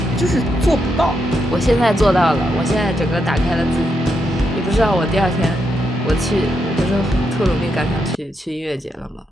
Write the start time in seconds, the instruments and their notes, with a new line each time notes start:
Already playing: fingered electric bass B1, distorted electric guitar E2 B2 E3 G3 B3 E4, tonewheel organ G4 E5 B5
0.12 high tom
0.29 mid tom
0.46 floor tom
0.63 fingered electric bass E1, distorted electric guitar E2 B2 E3 G3 B3, tonewheel organ A5, kick, crash
0.67 distorted electric guitar E3 E4
0.97 crash
1.31 fingered electric bass G1, snare, crash
1.64 distorted electric guitar E2 B2 E3, kick, crash
2.00 fingered electric bass D2, distorted electric guitar E3 G3 B3 E4, kick, crash
2.34 fingered electric bass G1, crash
2.69 fingered electric bass B1, snare, crash
3.03 crash
3.36 fingered electric bass E1, distorted electric guitar E2 B2 E3 G3 B3 E4, kick, crash
3.72 crash
4.06 fingered electric bass G1, snare, crash
4.38 distorted electric guitar B2 E3, kick, crash
4.42 distorted electric guitar E2
4.72 fingered electric bass D2, distorted electric guitar E3 G3 B3 E4, kick, crash
5.07 fingered electric bass G1, crash
5.42 fingered electric bass B1, snare, crash
5.76 crash
6.08 fingered electric bass E1, distorted electric guitar E2 B2 E3 G3, kick, crash
6.12 distorted electric guitar E3 B3 E4
6.44 crash
6.77 fingered electric bass G1, snare, crash
7.11 distorted electric guitar E2 B2 E3, kick, crash
7.46 fingered electric bass D2, distorted electric guitar E3 G3 B3 E4, kick, crash
7.79 fingered electric bass G1, crash